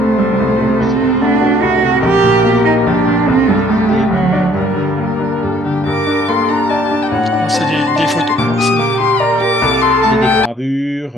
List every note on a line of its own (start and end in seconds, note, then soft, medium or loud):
0.00 0.38 C2 soft
0.00 0.11 C3 soft
0.00 0.20 A3 medium
0.00 0.31 A3 soft
0.00 0.82 C5 medium
0.18 0.41 G3 medium
0.18 0.52 A4 soft
0.39 0.79 C2 soft
0.39 0.83 A3 medium
0.60 0.81 C3 soft
0.80 1.61 C2 medium
0.80 1.23 C4 medium
0.80 1.21 A4 medium
1.02 1.34 C3 soft
1.21 1.55 A3 soft
1.21 1.64 D4 medium
1.21 1.62 F#4 medium
1.42 1.75 F#4 soft
1.62 2.03 C2 medium
1.62 2.03 F#4 medium
1.62 2.03 A4 medium
1.83 2.04 C3 soft
2.03 2.85 A#1 medium
2.03 2.64 G4 medium
2.03 2.89 A#4 medium
2.24 2.57 A#2 soft
2.45 2.78 A#3 soft
2.65 2.73 D#4 medium
2.65 2.99 G4 soft
2.86 3.27 A#1 medium
2.86 3.28 D4 medium
2.86 3.28 G4 medium
3.07 3.28 A#2 soft
3.27 4.09 C2 medium
3.27 3.51 C4 medium
3.27 3.71 A4 medium
3.48 3.82 G2 soft
3.48 3.71 G3 medium
3.68 4.03 A3 soft
3.68 4.11 A3 medium
3.68 4.11 G4 medium
3.89 4.11 G4 soft
4.11 4.53 D2 soft
4.11 4.54 F#3 medium
4.11 4.54 F#4 soft
4.33 4.53 D4 soft
4.33 4.53 D5 soft
4.54 5.41 G2 soft
4.54 5.41 G3 medium
4.54 4.94 A#4 soft
4.76 5.12 D3 soft
4.98 5.34 A#3 soft
4.98 5.44 A#4 soft
5.20 5.55 D4 soft
5.43 5.85 G2 soft
5.43 5.64 A4 soft
5.65 5.87 D3 soft
5.65 5.86 G4 soft
5.86 7.08 G2 medium
5.86 6.30 A#4 medium
5.86 6.30 D6 medium
6.07 6.41 D4 soft
6.28 6.62 A#3 soft
6.28 6.69 A4 medium
6.28 6.51 C6 medium
6.49 6.83 D4 soft
6.49 6.71 A#5 medium
6.69 7.11 G4 soft
6.69 7.04 D5 soft
6.69 7.04 A5 medium
6.91 7.12 D4 soft
7.03 7.11 G5 medium
7.11 8.34 A2 medium
7.11 8.35 F#4 medium
7.11 7.56 F#5 medium
7.33 7.66 D4 soft
7.54 7.87 C4 soft
7.54 7.89 A5 medium
7.74 8.08 D4 soft
7.87 7.97 C6 medium
7.95 8.30 D5 soft
7.95 8.27 A5 medium
8.18 8.39 D4 soft
8.29 8.33 C6 medium
8.37 9.59 A#2 medium
8.37 9.19 G4 medium
8.37 8.46 D6 medium
8.59 8.93 G4 soft
8.59 8.78 D#6 medium
8.79 9.13 A#3 soft
8.79 9.00 D6 medium
9.00 9.33 G4 soft
9.00 9.21 C6 medium
9.20 9.65 A#4 medium
9.20 9.54 D5 medium
9.20 9.40 A#5 medium
9.40 9.62 G4 soft
9.40 9.83 D6 medium
9.62 10.46 C2 medium
9.62 10.44 A4 medium
9.82 10.16 A4 medium
9.82 10.02 C6 medium
10.03 10.37 A3 medium
10.03 10.11 A5 medium
10.23 10.46 A4 medium
10.23 10.44 G5 medium